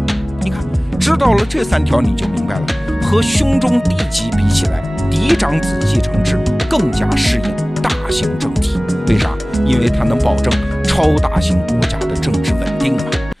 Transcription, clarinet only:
2.69 C#5
3.35 D#5
4.00 E5
4.32 F#5
4.65 E5
5.30 C#5
5.95 D#5
6.60 E5
6.93 F#5
7.25 D#5
7.91 B4
8.56 A#4
9.54 B4
9.87 D#5
10.52 C#5
11.17 D#5
11.83 E5
12.48 D#5
13.13 C#5

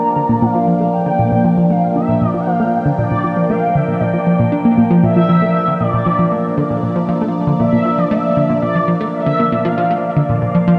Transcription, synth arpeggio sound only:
0.16 D3
0.29 A#2
0.42 A#2
0.55 F3
0.68 F3
0.80 A3
1.06 D3
1.19 A#2
1.32 A#2
1.44 F3
1.57 F3
1.70 A3
1.96 D3
2.09 A#2
2.21 A#2
2.34 F3
2.47 F3
2.60 A3
2.85 D3
2.98 A#2
3.11 A#2
3.24 F3
3.37 F3
3.50 A3
3.75 D3
3.88 A#2
4.01 A#2
4.14 F3
4.27 F3
4.39 A#2
4.52 D4
4.65 A#3
4.78 A#2
4.91 F3
5.03 A#2
5.16 F3
5.29 F3
5.42 A3
5.68 D3
5.80 A#2
5.93 A#2
6.06 F3
6.19 F3
6.32 A3
6.57 D3
6.70 A#2
6.83 A#2
6.96 F3
7.08 F3
7.21 A3
7.47 D3
7.60 A#2
7.73 A#2
7.85 F3
7.98 F3
8.11 A3
8.37 D3
8.49 A#2
8.62 A#2
8.75 F3
8.88 F3
9.01 A3
9.26 D3
9.39 A#2
9.52 A#2
9.65 F3
9.78 F3
9.91 A3
10.16 D3
10.29 A#2
10.42 A#2
10.55 F3
10.68 F3

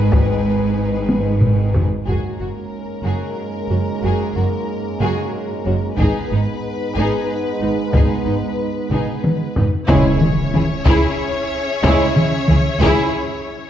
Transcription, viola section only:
Already playing: D#4
2.07 F#4
2.39 F#4
3.04 F#4
3.70 F#4
4.02 F#4
4.35 F#4
5.00 F#4
5.66 F#4
5.98 D#4
6.31 D#4
6.96 D#4
7.61 D#4
7.94 D#4
8.26 D#4
8.91 D#4
9.56 D#4
9.88 E4
10.53 E4
10.86 E4
11.84 E4
12.49 E4
12.82 E4

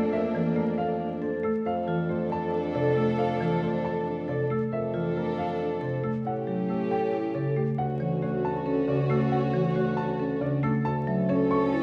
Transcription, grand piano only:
Already playing: A4
0.13 E5
0.56 A#4
0.78 F5
1.22 C5
1.44 A4
1.66 F5
2.10 C5
2.32 A5
2.76 D5
2.97 A4
3.18 F5
3.62 C5
3.84 A5
4.29 D5
4.51 A4
4.73 E5
5.17 A#4
5.38 F5
5.82 C5
6.04 A4
6.27 F#5
6.70 A4
6.91 G5
7.35 C#5
7.57 G4
7.78 F#5
8.22 C#5
8.45 A5
8.88 D5
9.10 A4
9.32 F#5
9.76 C#5
9.97 A5
10.41 D5
10.63 A4
10.85 A5
11.29 C#5
11.51 C#6

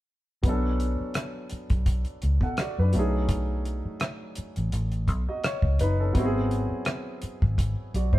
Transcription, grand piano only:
0.43 F#3 B3 C#4
0.48 D4 A4
2.43 A4 F#5
2.60 F#4 D5
2.79 D4 B4
2.93 F#3 A3 C#4
2.98 D#4 G#4
5.29 F#4 D#5
5.45 C#5
5.81 D#4 B4
6.00 C#4 A4
6.13 F#3 B3 C4
6.17 E4 F#4
6.25 G#4
7.95 F#4 D5
8.13 E4 C5

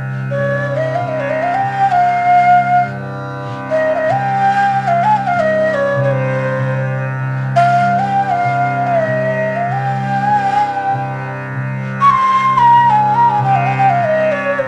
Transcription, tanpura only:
Already playing: C2 G2 C3
0.37 G2
0.99 C3
1.61 C3
2.23 C2
2.85 G2
3.47 C3
4.09 C3
4.71 C2
5.34 G2
5.95 C3
6.58 C3
7.19 C2
7.80 G2
8.43 C3
9.05 C3
9.67 C2
10.28 G2
10.91 C3
11.53 C3
12.15 C2
12.77 G2
13.38 C3
14.00 C3
14.64 C2

